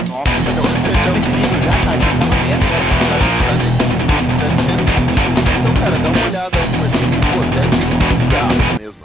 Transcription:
0.06 ride
0.25 E1 E2 B2, kick, crash
0.36 E1 E2 B2
0.44 E1 E2 B2, ride
0.64 E1 E2 B2, snare, ride
0.75 E1 E2 B2
0.84 E1 E2 B2, ride
0.94 G1 G2 D3, kick
1.03 E1 E2 B2, ride
1.14 E1 E2 B2
1.23 E1 E2 B2, ride
1.33 E1 E2 B2
1.41 E2 B2, snare, ride
1.45 E1
1.52 E1 E2 B2
1.62 E1 E2 B2, ride
1.71 E1 E2 B2, kick
1.81 E1 E2 B2, kick, ride
1.91 E1 E2 B2
2.01 G1 G2 D3, kick, ride
2.11 E1 E2 B2
2.21 E1 E2 B2, snare, ride
2.31 E1 E2 B2, kick
2.41 E1 E2 B2, ride
2.52 E1 E2 B2
2.60 G1 G2 D3, kick, ride
2.70 E1 E2 B2
2.81 F1 F2 C3, ride
2.91 E1 E2 B2 E3, kick
3.01 snare, ride
3.21 A#1 A#2 F3 A#3, kick, ride
3.40 E1 E2 B2, kick, crash
3.50 E1 E2 B2
3.59 E1 E2 B2, ride
3.80 E1 E2 B2, snare, ride
3.90 E1 E2 B2
4.00 E1 E2 B2, ride
4.08 G1 G2 D3, kick
4.19 E1 E2 B2, ride
4.29 E1 E2 B2
4.38 E1 E2 B2, ride
4.48 E1 E2 B2
4.58 E1 E2 B2, snare, ride
4.68 E1 E2 B2
4.78 E1 E2 B2, ride
4.87 E1 E2 B2, kick
4.97 E1 E2 B2, kick, ride
5.08 E1 E2 B2
5.17 G1 G2 D3, kick, ride
5.26 E1 E2 B2
5.36 E1 E2 B2, snare, ride
5.45 E1 E2 B2, kick
5.55 E1 E2 B2, ride
5.65 E1 E2 B2
5.76 E1 E2 B2, kick, ride
5.87 E1 E2 B2
5.95 E1 E2 B2, ride
6.06 E1 E2 B2
6.15 A#1 A#2 F3, snare, ride
6.35 ride
6.54 E1 E2 B2, kick, crash
6.64 E1 E2 B2
6.73 E1 E2 B2, ride
6.93 E1 E2 B2, snare, ride
7.04 E1 E2 B2
7.13 E1 E2 B2, ride
7.23 G1 G2 D3, kick
7.33 E1 E2 B2, ride
7.43 E1 E2 B2
7.52 E1 E2 B2, ride
7.62 E1 E2 B2
7.72 E1 E2 B2, snare, ride
7.81 E1 E2 B2
7.91 E1 E2 B2, ride
8.01 E1 E2 B2, kick
8.10 E1 E2 B2, kick, ride
8.20 E1 E2 B2
8.30 G1 G2 D3, kick, ride
8.40 E1 E2 B2
8.49 E1 E2 B2, snare, ride
8.60 E1 E2 B2, kick
8.70 E1 E2 B2, ride

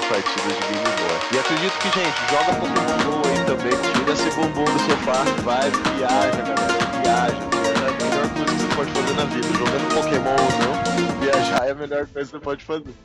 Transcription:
Already playing: C#3 F3 A#3 C#4 F4 A#4, riser
0.02 F4, snare, closed hi-hat
0.14 A#1 A#3, kick, snare, closed hi-hat
0.26 C#4, snare, high woodblock
0.38 A#1 F3 A#3 C#4 F4 A#4, snare, open hi-hat
0.50 snare, closed hi-hat
0.62 D#2 D#3 A#3 F#4 A#4 D#5, kick, snare, closed hi-hat
0.74 snare
0.85 D#2 F#3 A#3 D#4 F#4 A#4, snare, open hi-hat, high woodblock
0.97 F#3 A#3 D#4 A#4 A#5, snare, closed hi-hat
1.09 D#2 A#3 C#5, kick, snare, closed hi-hat
1.21 D#4, snare, closed hi-hat
1.33 A#1 F#3 A#3 D#4 A#4, snare, open hi-hat
1.45 F#4, snare, closed hi-hat
1.57 D#2 A#3 D#5, kick, snare, closed hi-hat, swell
1.69 D#4, snare, closed hi-hat
1.81 D#1 F#3 A#3 D#4 F#4 A#4 D#5, snare, open hi-hat
1.93 kick, snare, closed hi-hat, high woodblock
2.05 A#1 A#4 F#5, kick, snare, closed hi-hat
2.17 snare, closed hi-hat
2.28 D#2 F#3 A#3 D#4 F#4 A#4, snare, open hi-hat
2.40 A#5, snare, closed hi-hat
2.52 A#1 C#3 A#3 F4 A#4 D#5, kick, closed hi-hat, impact, shaker
2.64 C#4, shaker
2.76 A#1 F3 A#3 C#4 F4 A#4, open hi-hat, high woodblock
2.88 F3 A#3 C#4 A#4, closed hi-hat, shaker
3.00 A#1 A#4 C#5, kick, clap, closed hi-hat, shaker
3.12 closed hi-hat, shaker
3.24 F2 F3 A#3 C#4 F4 A#4, open hi-hat
3.35 A#5, closed hi-hat, shaker
3.47 A#1 A#3 C5, kick, closed hi-hat, shaker
3.59 C#4, shaker
3.71 A#1 F3 A#3 C#4 A#4 C#5, open hi-hat, high woodblock
3.83 F4, closed hi-hat, shaker
3.94 A#1 A#3, kick, clap, closed hi-hat, shaker
4.07 C#4, high woodblock, shaker
4.19 A#1 F3 A#3 C#4 F4 A#4 A#5, open hi-hat
4.31 closed hi-hat, shaker
4.43 G#1 C3 G#3 D#4, kick, closed hi-hat, shaker
4.54 shaker
4.66 G#1 G#3 C4 D#4 A#4, open hi-hat, high woodblock
4.78 G#3 C4 D#4 A#4 C5, closed hi-hat, shaker
4.90 G#1 G#3, kick, clap, closed hi-hat, shaker
5.02 A#3, closed hi-hat, shaker
5.14 D#2 G#3 C4 D#4 A#4, open hi-hat
5.26 C4, closed hi-hat, shaker
5.38 G#1 G#3, kick, closed hi-hat, shaker
5.50 A#3, shaker
5.62 G#1 G#3 C4 D#4 A#4, open hi-hat
5.74 closed hi-hat, high woodblock, shaker
5.85 G#1 D#4 D#5, kick, clap, closed hi-hat, shaker
5.97 shaker
6.09 G#1 G#3 C4 D#4 A#4, open hi-hat
6.21 C5, closed hi-hat, shaker
6.33 A#1 C#3 A#3 F4 F5, kick, closed hi-hat, shaker
6.45 C#4, shaker
6.57 A#1 F3 A#3 C#4 A#4, open hi-hat, high woodblock
6.69 F3 A#3 C#4 F4 A#4, closed hi-hat, shaker
6.80 A#1 A#3 F5, kick, clap, closed hi-hat, shaker
6.93 C#4, closed hi-hat, shaker
7.05 F2 F3 A#3 C#4 F4 A#4, open hi-hat
7.16 closed hi-hat, shaker
7.28 A#1 A#4 C#5, kick, closed hi-hat, shaker
7.40 shaker
7.52 A#1 F3 A#3 C#4 F4 A#4 C#5, open hi-hat, high woodblock
7.64 A#5, closed hi-hat, shaker
7.76 A#1 A#3, kick, clap, closed hi-hat, shaker
7.88 C#4, high woodblock, shaker
8.00 A#1 F3 A#3 C#4 A#4 D#5, open hi-hat
8.12 F4, closed hi-hat, shaker
8.24 D#2 D#3 A#3 F#4, kick, closed hi-hat, shaker
8.36 D#4, shaker
8.47 D#2 F#3 A#3 D#4 F#4 A#4, open hi-hat, high woodblock
8.59 F#3 A#3 D#4 A#4, closed hi-hat, shaker
8.71 D#2 A#4, kick, clap, closed hi-hat, shaker
8.83 closed hi-hat, shaker
8.95 A#1 F#3 A#3 D#4 F#4 A#4, open hi-hat
9.07 A#5, closed hi-hat, shaker
9.19 D#2 A#3, kick, closed hi-hat, shaker
9.31 D#4, closed hi-hat, shaker
9.43 D#2 F#3 A#3 D#4 A#4, open hi-hat
9.54 A#5, kick, closed hi-hat, high woodblock, shaker
9.66 D#2 A#3 D#5, kick, clap, closed hi-hat, shaker
9.79 F#3 A#3 D#4 A#4, shaker
9.90 D#2 F#3 A#3 D#4 A#4 D#5, open hi-hat
10.02 closed hi-hat, shaker
10.14 A#1 C#3 F4 A#4 F5, kick, closed hi-hat, shaker
10.26 shaker
10.38 A#1 F3 A#3 C#4 F4 A#4, open hi-hat, ride, high woodblock
10.50 F3 A#3 C#4 A#4 A#5, closed hi-hat, shaker
10.61 A#1 A#3 F5, kick, clap, closed hi-hat, shaker
10.74 C#4, closed hi-hat, shaker
10.85 F2 F3 A#3 C#4 A#4, open hi-hat, ride
10.98 F4, closed hi-hat, shaker
11.09 A#1 A#3 C#5, kick, closed hi-hat, shaker
11.21 C#4, shaker
11.33 A#1 F3 A#3 C#4 F4 A#4 F5, open hi-hat, ride, high woodblock
11.45 closed hi-hat, shaker

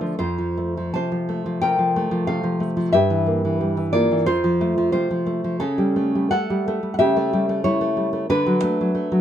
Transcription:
Already playing: D3 A3 F4 D5
0.01 F3
0.19 F2 F4 C5
0.38 F3
0.57 A3
0.77 F3
0.94 C3 C5 A5
1.12 F3
1.29 A3
1.46 F3
1.61 C3 A#4 G5
1.79 F3
1.96 A3
2.11 F3
2.27 C3 A4 F5
2.43 F3
2.60 A3
2.77 F3
2.93 G2 G4 E5
3.10 E3
3.26 A#3
3.45 E3
3.61 G3
3.77 E3
3.93 A#3 F4 D5
4.12 E3
4.26 F2 F4 C5
4.44 F3
4.61 A3
4.78 F3
4.92 C3 F4 C5
5.11 F3
5.26 A3
5.44 F3
5.60 C#3 C#4 A4
5.78 G3
5.96 A3
6.15 G3
6.31 A3 A4 F#5
6.50 G3
6.68 A3
6.83 G3
6.94 F#5
6.99 C#3 G4 E5
7.17 A3
7.33 G3
7.49 A3
7.64 G3 E4 C#5
7.81 A3
7.97 G3
8.13 A3
8.30 D3 D4 B4
8.46 F#3
8.63 A3
8.81 F#3
8.95 A3
9.12 F#3

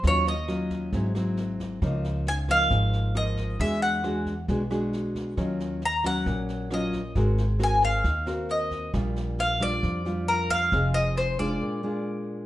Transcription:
0.03 D#2 D#3 F#3 C#4 F4, kick, snare
0.07 C#5
0.26 D#5, snare
0.48 F#3 C#4 F4, cross-stick, snare
0.70 kick, snare
0.93 G#1 G#2 F#3 C4 E4, kick, snare
1.15 F#3 C4 E4, cross-stick, snare
1.37 snare
1.60 kick, snare
1.82 C#2 C#3 F3 A#3 D#4, kick, cross-stick, snare
2.04 snare
2.26 G#5, snare
2.48 F3 A#3 D#4 F5, kick, cross-stick, snare
2.71 G#1 G#2, kick, snare
2.93 snare
3.15 F3 A#3 D#4 D#5, cross-stick, snare
3.37 kick, snare
3.59 E2 E3 G#3 D4 F#4 E5, kick, snare
3.82 F#5, snare
4.04 G#3 D4 F#4, cross-stick, snare
4.26 kick, snare
4.48 B1 B2 G#3 D4 F#4, kick, snare
4.70 G#3 D4 F#4, cross-stick, snare
4.93 snare
5.15 kick, snare
5.37 D#2 D#3 F#3 C#4 F4, kick, cross-stick, snare
5.60 snare
5.82 A#5, snare
6.04 F#3 C#4 F#5, kick, cross-stick, snare
6.26 A#1 A#2, kick, snare
6.49 snare
6.71 F#3 C#4 F4 D#5, cross-stick, snare
6.93 kick, snare
7.15 G#1 G#3 C4 F#4 A#4, kick, snare
7.38 snare
7.59 C4 F#4 A#4, cross-stick, snare
7.63 G#5
7.82 F5, kick, snare
8.04 D#2 D#3, kick, snare
8.26 C4 F#4 A#4, cross-stick, snare
8.49 D#5, snare
8.71 kick, snare
8.94 A#1 A#2 G3 D4 F4, kick, cross-stick, snare
9.16 snare
9.39 F5, snare
9.60 G3 D4 F4 D5, kick, cross-stick, snare
9.83 F2 F3, kick, snare
10.05 G3 D4 F4, snare
10.28 A#4, cross-stick, snare
10.50 F5, kick, snare
10.72 F1 F3 C4 D#4 G#4, kick, snare
10.94 D#5, snare
11.17 C5, cross-stick, snare
11.39 G#3 D4 F4 D5, kick, snare
11.61 A#2
11.83 G#3 D4 F4

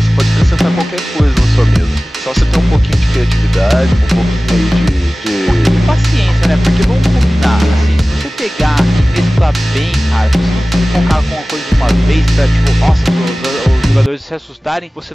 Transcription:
Already playing: A1
0.20 ride
0.42 kick
0.59 snare, ride
0.80 ride
0.98 ride
1.20 kick
1.37 A1, ride
1.76 D2, kick, ride
1.97 ride
2.15 ride
2.36 A1, ride
2.53 snare, ride
2.75 kick
2.93 kick, ride
3.14 ride
3.32 ride
3.53 ride
3.70 D2, snare, ride
3.92 kick
4.09 A1, snare, ride
4.48 snare, ride
4.72 snare
4.87 D2, kick, ride
5.26 ride
5.48 A1
5.65 snare, ride
6.04 ride
6.43 snare, ride
6.65 snare, ride
6.82 A1, snare, ride
7.04 snare, ride
7.21 D2, snare, ride
7.43 snare, ride
7.60 snare, ride
7.99 D2, kick, ride
8.21 ride
8.38 ride
8.60 A1, ride
8.77 snare, ride
8.99 kick
9.16 snare, ride
9.38 kick
9.55 ride
9.77 ride
9.94 D2, ride
10.33 A1, snare, ride
10.72 snare, ride
10.95 snare
11.11 D2, kick, ride
11.50 ride
11.72 A1
11.89 snare, ride
12.28 ride
12.67 ride
12.88 kick
13.06 snare, ride
13.27 ride
13.44 ride
13.66 kick
13.84 A1, ride

